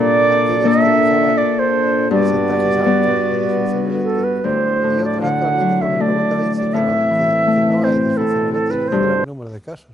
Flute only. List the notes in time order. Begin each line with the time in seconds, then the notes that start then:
Already playing: D5
0.68 E5
1.38 D5
1.59 C5
2.12 D5
4.04 A4
4.24 B4
4.45 C5
5.04 D5
5.22 F#5
5.81 E5
6.01 D5
6.56 D5
6.74 E5
7.84 C5
8.17 A4
8.53 A4
8.71 B4
8.88 C5